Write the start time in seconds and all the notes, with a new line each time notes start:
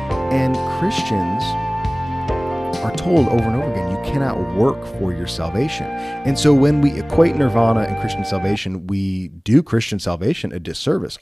Already playing: G2 G3 C4 D4 D#4 G4 D5 A#5
0.09 F1 C3 F3 C4 F4 G4 A4 C5 A5, kick, ride, tambourine
0.33 C4
0.54 F4, ride, tambourine
0.76 G4
0.97 A3, snare, ride, tambourine
1.20 F4
1.41 A1 G4, ride, tambourine
1.63 F4
1.85 F1 F3, kick, ride, tambourine
2.07 C4
2.28 C4 F4 G4 A4 C5 D#5, kick, ride
2.51 G4 F5
2.73 A3 F5 G5, snare, tambourine
2.95 F4, high tom
3.17 F1 G4 G5, mid tom, tambourine
3.39 F4, floor tom
3.60 A#1 F3 A#3 D4 F4 A#4 D5 A#5
4.04 A#3 D4 F4 A#4 D5 A#5
4.28 A1
4.50 D4
4.93 A#1 A#3
5.37 D4 G5
5.81 A#3
6.25 A1 D4 F5
6.69 D2 A#3 F5
7.11 G1 G2 D3 G3 D4 G4 A#4 D5 G5
7.54 A#3 D4 G4 A#4 D5
7.77 G1
7.99 D4
8.42 G1 A#3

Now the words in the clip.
And Christians are told over and over again you cannot work for your salvation. And so when we equate nirvana and Christian salvation, we do Christian salvation a disservice.